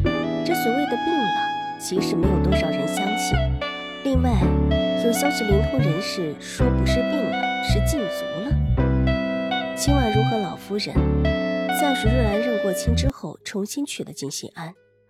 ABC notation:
X:1
M:4/4
L:1/16
Q:"Swing 16ths" 1/4=110
K:Dmix
V:1 name="Soprano saxophone"
d e2 f3 ^g8 z2 | z2 e3 f f2 e2 d4 z2 | z2 e3 f f2 e2 d4 z2 | z2 e3 f f2 e2 d4 z2 |
z2 e3 f e2 g6 z2 | z2 e3 f f2 e2 d4 z2 |]
V:2 name="Grand piano"
[E,B,DG^G]12- [E,B,D=G^G]2 [E,B,DF]2 | [F,CDA]16 | [F,CDA]16 | [G,CEB]16 |
[G,CEB]16 | [F,CDA]16 |]
V:3 name="Fingered electric bass" clef=bass
z16 | D,,3 z4 z C,,2 z4 E,, C,, | D,,3 z4 z D,, z D, z4 z | C,,3 z4 z B,,,2 z4 D,, B,,, |
C,,3 z4 z C,, z C, z4 z | D,,3 z4 z C,,2 z4 E,, C,, |]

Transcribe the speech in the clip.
这所谓的病了，其实没有多少人相信。另外。有消息灵通人士说，不是病了，是禁足了。秦婉如和老夫人在水若兰认过亲之后，重新去了金心庵。